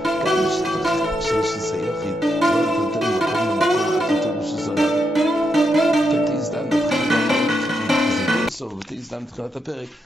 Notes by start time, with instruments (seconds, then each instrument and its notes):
Already playing: harmonium A2 E3
0.05 sitar E4
0.25 sitar F#4
0.65 sitar F#4
0.84 sitar E4
1.04 sitar A4
1.22 harmonium A2 E3, sitar A4
1.43 sitar A4
1.63 sitar A4
1.83 sitar A4
2.02 sitar A4
2.22 sitar D4
2.41 sitar E4
2.61 sitar A4
3.01 sitar F#4
3.21 sitar E4
3.27 sitar F#4
3.34 sitar E4
3.61 sitar F4
3.76 sitar F#4
3.80 sitar A4
4.00 sitar E4
4.09 sitar D4
4.58 sitar A4
4.77 sitar D4 A4
4.96 sitar A4
5.15 sitar E4 A4
5.36 sitar A4
5.54 sitar D4
5.74 sitar E4
5.93 harmonium A2 E3, sitar D4
6.13 sitar A4
6.53 sitar A4
6.71 sitar D4
6.91 sitar B3
7.10 sitar A3
7.29 sitar B3
7.49 sitar A3
7.69 sitar A3
7.89 sitar B3
8.09 sitar A4
8.28 sitar A3